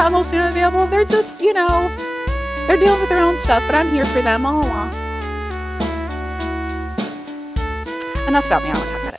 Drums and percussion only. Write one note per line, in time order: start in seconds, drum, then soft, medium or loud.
0.23 closed hi-hat soft
0.51 closed hi-hat medium
0.80 closed hi-hat medium
1.10 snare medium
1.10 closed hi-hat medium
1.39 closed hi-hat medium
1.69 kick medium
1.69 closed hi-hat medium
1.98 snare soft
1.98 closed hi-hat medium
2.27 kick medium
2.27 closed hi-hat medium
2.57 closed hi-hat medium
2.85 snare medium
2.85 closed hi-hat medium
3.15 closed hi-hat medium
3.44 kick medium
3.44 closed hi-hat medium
3.74 snare soft
3.74 closed hi-hat medium
4.03 snare loud
4.03 closed hi-hat medium
4.32 closed hi-hat medium
4.62 kick medium
4.62 closed hi-hat medium
4.92 closed hi-hat medium
5.21 closed hi-hat medium
5.50 closed hi-hat medium
5.80 snare medium
5.80 closed hi-hat medium
6.10 closed hi-hat medium
6.40 snare soft
6.40 closed hi-hat medium
6.69 closed hi-hat medium
6.98 snare medium
6.98 closed hi-hat medium
7.27 closed hi-hat medium
7.56 kick medium
7.56 closed hi-hat medium
7.86 snare soft
7.86 closed hi-hat medium
8.15 kick medium
8.15 closed hi-hat medium
8.45 closed hi-hat medium
8.74 snare medium
8.74 closed hi-hat medium
9.03 closed hi-hat medium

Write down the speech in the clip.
not emotionally unavailable. They're just, you know, they're dealing with their own stuff, but I'm here for them. Oh, Enough about me. I don't want to talk about